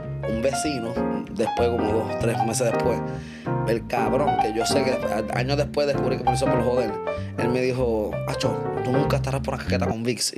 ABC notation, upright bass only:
X:1
M:4/4
L:1/8
Q:"Swing" 1/4=193
K:Bb
V:1 name="Upright bass" clef=bass
_D,,2 E,,2 F,,2 E,,2 | D,, z F,,2 G,,2 =B,,2 | C, z (3F,, E,, C,, E,,2 C,,2 | (3A,,, G,,, =E,,, B,,,2 A,,,2 G,,,2 |
D,,2 C,,2 D,,2 B,,,2 | C,,2 E,,2 F,,2 G,,2 | F,,2 D,,2 C,,2 B,,,2 | A,,,2 C,,2 D,,2 ^F,,2 |]